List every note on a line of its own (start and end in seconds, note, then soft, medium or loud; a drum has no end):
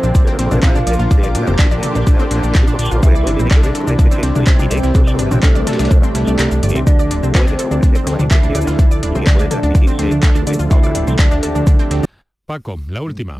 0.00 0.12 A#1 medium
0.00 2.99 D3 medium
0.00 2.99 F3 medium
0.00 2.99 A#3 medium
0.00 0.64 C4 loud
0.00 0.73 D4 medium
0.00 1.07 D4 loud
0.00 0.11 D4 medium
0.00 4.39 A#4 medium
0.00 0.63 C5 medium
0.00 0.11 D5 medium
0.00 4.22 D6 medium
0.00 shaker soft
0.15 0.25 A#1 loud
0.15 0.20 D4 medium
0.15 0.20 D5 medium
0.15 kick loud
0.15 closed hi-hat medium
0.15 shaker medium
0.27 0.32 C4 loud
0.27 0.32 C5 medium
0.27 closed hi-hat soft
0.27 shaker soft
0.39 0.49 A#1 medium
0.39 0.47 C4 medium
0.39 0.47 C5 medium
0.39 snare soft
0.39 closed hi-hat loud
0.39 closed hi-hat medium
0.51 0.60 A#1 medium
0.51 0.59 D4 medium
0.51 0.59 D5 medium
0.51 mid tom medium
0.51 shaker soft
0.57 4.57 C6 medium
0.63 0.73 A#1 loud
0.63 0.71 D4 medium
0.63 1.50 F4 loud
0.63 0.71 D5 medium
0.63 1.50 F5 loud
0.63 kick loud
0.63 snare loud
0.63 clap loud
0.63 closed hi-hat medium
0.63 shaker medium
0.75 0.84 A#1 medium
0.75 0.83 D4 loud
0.75 0.83 D5 medium
0.75 mid tom medium
0.75 shaker soft
0.87 0.97 A#1 medium
0.87 0.95 D5 medium
0.87 0.95 D6 medium
0.87 closed hi-hat loud
0.87 closed hi-hat medium
0.87 shaker soft
0.93 shaker medium
0.99 1.08 A#1 medium
0.99 1.10 F4 medium
0.99 1.10 F5 medium
0.99 snare soft
0.99 shaker soft
1.11 1.37 A#1 loud
1.11 1.16 D4 medium
1.11 3.01 G4 medium
1.11 1.16 D5 medium
1.11 kick loud
1.11 closed hi-hat medium
1.11 shaker medium
1.23 1.28 D5 loud
1.23 1.28 D6 medium
1.23 shaker soft
1.35 1.45 A#2 medium
1.35 1.43 D4 medium
1.35 1.43 D5 medium
1.35 closed hi-hat loud
1.35 closed hi-hat medium
1.47 1.56 F1 medium
1.47 1.58 C4 medium
1.47 1.58 C5 medium
1.47 mid tom loud
1.47 shaker soft
1.59 1.69 A#1 loud
1.59 3.04 D4 loud
1.59 1.67 D4 medium
1.59 3.03 D5 medium
1.59 1.67 D5 medium
1.59 kick loud
1.59 snare loud
1.59 clap loud
1.59 closed hi-hat medium
1.59 shaker soft
1.71 1.80 A#1 medium
1.71 1.79 D4 loud
1.71 1.79 D5 medium
1.71 closed hi-hat soft
1.71 shaker soft
1.83 1.91 A4 medium
1.83 1.91 A5 medium
1.83 closed hi-hat loud
1.83 closed hi-hat medium
1.83 mid tom medium
1.83 shaker soft
1.95 2.04 A#1 medium
1.95 2.03 D4 medium
1.95 2.03 D5 medium
1.95 closed hi-hat soft
1.95 shaker soft
2.07 2.17 A#1 loud
2.07 2.12 D4 medium
2.07 2.12 D5 medium
2.07 kick loud
2.07 closed hi-hat medium
2.07 shaker medium
2.19 2.24 C4 loud
2.19 2.24 C5 medium
2.19 shaker soft
2.31 2.41 A#1 medium
2.31 2.39 C4 medium
2.31 2.39 C5 medium
2.31 snare soft
2.31 closed hi-hat loud
2.31 closed hi-hat medium
2.43 2.52 A#1 medium
2.43 2.51 D4 medium
2.43 2.51 D5 medium
2.43 shaker soft
2.55 2.65 A#1 loud
2.55 2.63 D4 medium
2.55 2.63 D5 medium
2.55 kick loud
2.55 snare loud
2.55 clap loud
2.55 closed hi-hat medium
2.55 shaker medium
2.67 2.76 A#1 medium
2.67 2.75 D4 loud
2.67 2.75 D5 medium
2.67 shaker soft
2.79 2.89 A#1 medium
2.79 2.87 D5 medium
2.79 2.87 D6 medium
2.79 closed hi-hat medium
2.79 closed hi-hat loud
2.79 shaker soft
2.85 shaker medium
2.91 3.00 A#1 medium
2.91 3.02 F4 medium
2.91 3.02 F5 medium
2.91 shaker soft
3.03 3.28 C2 loud
3.03 6.83 C3 medium
3.03 6.83 E3 medium
3.03 6.83 G3 medium
3.03 8.24 C4 medium
3.03 3.08 D4 medium
3.03 3.47 E4 loud
3.03 4.93 E4 medium
3.03 3.08 D5 medium
3.03 3.47 E5 loud
3.03 kick loud
3.03 closed hi-hat medium
3.03 shaker medium
3.15 3.20 D5 loud
3.15 3.20 D6 medium
3.15 shaker soft
3.26 3.37 G1 loud
3.26 3.35 D4 medium
3.26 8.02 D5 medium
3.26 3.35 D5 medium
3.26 closed hi-hat medium
3.26 closed hi-hat loud
3.39 3.48 A#1 medium
3.39 3.50 C4 medium
3.39 3.50 C5 medium
3.39 shaker soft
3.51 3.61 C2 loud
3.51 3.59 D4 medium
3.51 4.48 D4 loud
3.51 4.47 D5 medium
3.51 3.59 D5 medium
3.51 kick loud
3.51 snare loud
3.51 clap loud
3.51 closed hi-hat medium
3.51 shaker soft
3.63 3.72 C2 medium
3.63 3.71 D4 loud
3.63 3.71 D5 medium
3.63 snare medium
3.63 shaker soft
3.70 8.17 G4 medium
3.75 3.83 A4 medium
3.75 3.83 A5 medium
3.75 closed hi-hat medium
3.75 closed hi-hat loud
3.75 shaker soft
3.87 3.96 C2 medium
3.87 3.95 D4 medium
3.87 3.95 D5 medium
3.87 shaker soft
3.99 4.09 C2 loud
3.99 4.04 D4 medium
3.99 4.04 D5 medium
3.99 kick loud
3.99 closed hi-hat medium
3.99 shaker medium
4.11 4.16 C4 loud
4.11 4.16 C5 medium
4.11 closed hi-hat soft
4.11 shaker soft
4.16 6.87 E5 medium
4.23 4.33 C2 medium
4.23 4.31 C4 medium
4.23 4.31 C5 medium
4.23 snare soft
4.23 closed hi-hat medium
4.23 closed hi-hat loud
4.35 4.44 C2 medium
4.35 4.43 D4 medium
4.35 4.43 D5 medium
4.35 mid tom medium
4.35 shaker soft
4.47 4.57 C2 loud
4.47 5.34 C4 loud
4.47 4.55 D4 medium
4.47 5.34 C5 loud
4.47 4.55 D5 medium
4.47 kick loud
4.47 snare loud
4.47 clap loud
4.47 closed hi-hat medium
4.47 shaker medium
4.59 4.68 C2 medium
4.59 4.67 D4 loud
4.59 4.67 D5 medium
4.59 mid tom medium
4.59 shaker soft
4.71 4.81 C2 medium
4.71 4.79 D5 medium
4.71 4.79 D6 medium
4.71 closed hi-hat medium
4.71 closed hi-hat loud
4.71 shaker soft
4.77 shaker medium
4.83 4.92 C2 medium
4.83 4.94 E4 medium
4.83 4.94 E5 medium
4.83 snare medium
4.83 shaker soft
4.95 5.20 C2 loud
4.95 5.00 D4 medium
4.95 6.85 D4 loud
4.95 5.00 D5 medium
4.95 kick loud
4.95 closed hi-hat medium
4.95 shaker medium
5.07 5.12 D5 loud
5.07 5.12 D6 medium
5.07 shaker soft
5.19 5.29 G1 loud
5.19 5.27 D4 medium
5.19 5.27 D5 medium
5.19 closed hi-hat loud
5.19 closed hi-hat medium
5.19 shaker soft
5.31 5.40 A#1 medium
5.31 5.42 C4 medium
5.31 5.42 C5 medium
5.31 mid tom loud
5.31 shaker soft
5.43 5.53 C2 loud
5.43 6.78 A3 loud
5.43 5.51 D4 medium
5.43 6.78 A4 medium
5.43 5.51 D5 medium
5.43 kick loud
5.43 snare loud
5.43 clap loud
5.43 closed hi-hat medium
5.43 shaker medium
5.55 5.64 C2 medium
5.55 5.63 D4 loud
5.55 5.63 D5 medium
5.55 closed hi-hat soft
5.55 shaker soft
5.67 5.75 A4 medium
5.67 5.75 A5 medium
5.67 snare medium
5.67 closed hi-hat medium
5.67 closed hi-hat loud
5.67 mid tom medium
5.67 shaker soft
5.73 snare medium
5.73 closed hi-hat medium
5.79 5.88 C2 medium
5.79 5.87 D4 medium
5.79 5.87 D5 medium
5.79 snare medium
5.79 closed hi-hat medium
5.79 shaker soft
5.85 snare medium
5.85 closed hi-hat medium
5.91 6.01 C2 loud
5.91 5.96 D4 medium
5.91 5.96 D5 medium
5.91 kick loud
5.91 shaker medium
6.03 6.08 C4 loud
6.03 6.08 C5 medium
6.03 shaker soft
6.15 6.25 C2 medium
6.15 6.20 E4 medium
6.15 6.20 E5 medium
6.15 snare soft
6.15 closed hi-hat medium
6.15 closed hi-hat loud
6.15 shaker soft
6.27 6.36 C2 medium
6.27 6.35 D5 medium
6.27 6.35 D6 medium
6.27 shaker soft
6.39 6.49 C2 loud
6.39 6.44 A#4 medium
6.39 6.44 A#5 medium
6.39 snare loud
6.39 clap loud
6.39 closed hi-hat medium
6.39 shaker medium
6.51 6.60 C2 medium
6.51 6.59 D4 medium
6.51 6.59 D5 medium
6.51 shaker soft
6.63 6.73 G1 loud
6.63 6.75 D5 medium
6.63 6.75 D6 medium
6.63 closed hi-hat medium
6.63 closed hi-hat loud
6.63 shaker soft
6.69 shaker medium
6.75 6.84 C2 medium
6.75 6.86 C4 medium
6.75 6.86 C5 medium
6.75 mid tom medium
6.75 shaker soft
6.87 7.12 D2 loud
6.87 12.05 D3 medium
6.87 12.05 F3 medium
6.87 12.05 A3 medium
6.87 7.31 D4 loud
6.87 6.92 D4 medium
6.87 10.67 D4 medium
6.87 12.05 D4 medium
6.87 7.31 D5 loud
6.87 6.92 D5 medium
6.87 kick loud
6.87 closed hi-hat medium
6.87 shaker medium
6.99 12.05 A4 medium
6.99 7.04 D5 loud
6.99 7.04 D6 medium
6.99 shaker soft
7.11 7.21 D1 medium
7.11 7.19 D4 medium
7.11 7.19 D5 medium
7.11 closed hi-hat medium
7.11 closed hi-hat loud
7.23 7.32 C2 medium
7.23 7.34 C4 medium
7.23 7.34 C5 medium
7.23 shaker soft
7.35 7.45 D2 loud
7.35 8.22 C4 loud
7.35 7.43 D4 medium
7.35 8.22 C5 medium
7.35 7.43 D5 medium
7.35 kick loud
7.35 snare loud
7.35 clap loud
7.35 closed hi-hat medium
7.35 shaker soft
7.47 7.56 D2 medium
7.47 7.55 D4 loud
7.47 7.55 D5 medium
7.47 snare soft
7.47 shaker soft
7.59 7.67 A4 medium
7.59 7.67 A5 medium
7.59 closed hi-hat medium
7.59 closed hi-hat loud
7.59 shaker soft
7.71 7.80 D2 medium
7.71 7.79 D4 medium
7.71 7.79 D5 medium
7.71 shaker soft
7.83 7.93 D2 medium
7.83 7.88 D4 medium
7.83 7.88 D5 medium
7.83 kick loud
7.83 closed hi-hat medium
7.83 shaker medium
7.95 8.00 C4 loud
7.95 8.00 C5 medium
7.95 closed hi-hat soft
7.95 shaker soft
8.07 8.17 D2 medium
8.07 8.15 C4 medium
8.07 8.15 C5 medium
8.07 snare soft
8.07 closed hi-hat loud
8.07 closed hi-hat medium
8.19 8.28 D2 medium
8.19 8.27 D4 medium
8.19 8.27 D5 medium
8.19 mid tom medium
8.19 shaker soft
8.31 8.41 D2 loud
8.31 8.39 D4 medium
8.31 9.18 E4 loud
8.31 8.39 D5 medium
8.31 9.18 E5 loud
8.31 kick loud
8.31 snare loud
8.31 clap loud
8.31 closed hi-hat medium
8.31 shaker medium
8.43 8.52 D2 medium
8.43 8.51 D4 loud
8.43 8.51 D5 medium
8.43 mid tom medium
8.43 shaker soft
8.55 8.65 D2 loud
8.55 8.63 D5 medium
8.55 8.63 D6 medium
8.55 closed hi-hat medium
8.55 closed hi-hat loud
8.55 shaker soft
8.61 shaker medium
8.67 8.76 D2 medium
8.67 8.78 F4 medium
8.67 8.78 F5 medium
8.67 snare soft
8.67 shaker soft
8.79 9.04 D2 loud
8.79 8.84 D4 medium
8.79 8.84 D5 medium
8.79 kick loud
8.79 closed hi-hat medium
8.79 shaker medium
8.91 8.96 D5 loud
8.91 8.96 D6 medium
8.91 shaker soft
9.03 9.13 D1 medium
9.03 9.11 D4 medium
9.03 9.11 D5 medium
9.03 closed hi-hat medium
9.03 closed hi-hat loud
9.15 9.24 C2 medium
9.15 9.26 C4 medium
9.15 9.26 C5 medium
9.15 mid tom medium
9.15 shaker soft
9.27 9.37 D2 loud
9.27 9.35 D4 medium
9.27 10.62 D4 loud
9.27 10.62 D5 medium
9.27 9.35 D5 medium
9.27 kick loud
9.27 snare loud
9.27 clap loud
9.27 closed hi-hat medium
9.27 shaker soft
9.39 9.48 D2 medium
9.39 9.47 D4 loud
9.39 9.47 D5 medium
9.39 closed hi-hat soft
9.39 shaker soft
9.51 9.59 A4 medium
9.51 9.59 A5 medium
9.51 closed hi-hat medium
9.51 closed hi-hat loud
9.51 mid tom medium
9.51 shaker soft
9.63 9.72 D2 medium
9.63 9.71 D4 medium
9.63 9.71 D5 medium
9.63 closed hi-hat soft
9.63 shaker soft
9.75 9.85 D2 loud
9.75 9.80 D4 medium
9.75 9.80 D5 medium
9.75 kick loud
9.75 closed hi-hat medium
9.75 shaker medium
9.87 9.92 C4 loud
9.87 9.92 C5 medium
9.87 shaker soft
9.99 10.09 D2 loud
9.99 10.07 C4 medium
9.99 10.07 C5 medium
9.99 snare soft
9.99 closed hi-hat medium
9.99 closed hi-hat loud
10.11 10.20 D2 medium
10.11 10.19 D4 medium
10.11 10.19 D5 medium
10.11 shaker soft
10.23 10.33 D2 loud
10.23 10.31 D4 medium
10.23 10.31 D5 medium
10.23 kick loud
10.23 snare loud
10.23 clap loud
10.23 closed hi-hat medium
10.23 shaker medium
10.35 10.44 D2 medium
10.35 10.43 D4 loud
10.35 10.43 D5 medium
10.35 shaker soft
10.47 10.57 D2 loud
10.47 10.55 D5 medium
10.47 10.55 D6 medium
10.47 closed hi-hat medium
10.47 closed hi-hat loud
10.47 shaker soft
10.53 shaker medium
10.59 10.68 D2 medium
10.59 10.70 F4 medium
10.59 10.70 F5 medium
10.59 shaker soft
10.71 10.96 D2 loud
10.71 10.76 D4 medium
10.71 11.15 E4 loud
10.71 12.05 G4 medium
10.71 10.76 D5 medium
10.71 11.15 E5 loud
10.71 kick loud
10.71 closed hi-hat medium
10.71 shaker medium
10.83 10.88 D5 loud
10.83 10.88 D6 medium
10.83 shaker soft
10.95 11.05 D1 medium
10.95 11.03 D4 medium
10.95 11.03 D5 medium
10.95 closed hi-hat medium
10.95 closed hi-hat loud
11.07 11.16 C2 medium
11.07 11.18 C4 medium
11.07 11.18 C5 medium
11.07 shaker soft
11.19 11.29 D2 loud
11.19 11.27 D4 medium
11.19 12.05 D4 loud
11.19 11.27 D5 medium
11.19 12.05 D5 medium
11.19 kick loud
11.19 snare loud
11.19 clap loud
11.19 closed hi-hat medium
11.19 shaker soft
11.31 11.40 D2 medium
11.31 11.39 D4 loud
11.31 11.39 D5 medium
11.31 snare medium
11.31 shaker soft
11.43 11.51 A4 medium
11.43 11.51 A5 medium
11.43 closed hi-hat medium
11.43 closed hi-hat loud
11.43 shaker soft
11.55 11.64 D2 medium
11.55 11.63 D4 medium
11.55 11.63 D5 medium
11.55 shaker soft
11.67 11.77 D2 loud
11.67 11.72 D4 medium
11.67 11.72 D5 medium
11.67 kick loud
11.67 closed hi-hat medium
11.67 shaker medium
11.79 11.84 C4 loud
11.79 11.84 C5 medium
11.79 closed hi-hat soft
11.79 shaker soft
11.91 12.01 D2 loud
11.91 11.99 C4 medium
11.91 11.99 C5 medium
11.91 snare soft
11.91 closed hi-hat medium
11.91 closed hi-hat loud